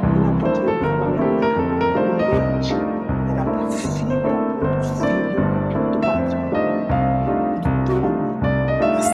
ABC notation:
X:1
M:4/4
L:1/8
Q:"Swing" 1/4=158
K:F
V:1 name="Grand piano"
z2 c A B D G B | A B c _e3 z2 | z4 z c A2 | c2 d2 z3 e |
c2 _e2 f2 z2 | z4 d _e =e f |]
V:2 name="Grand piano"
[C,,E,]2 [A,B,CDE] z G,,,2 [A,B,CDE] z | F,,2 [G,A,D_EF] z C,,2 [G,A,DEF] z | C,,2 [A,B,CDE] z G,,,2 [A,B,CDE] z | G,,,2 [A,B,CDE] z [G,,,G,,]2 [A,B,CDE] z |
F,,2 [G,A,D_EF] z C,,2 [G,A,DEF] z | C,,2 [G,A,D_EF] z C,,2 [G,A,DEF] z |]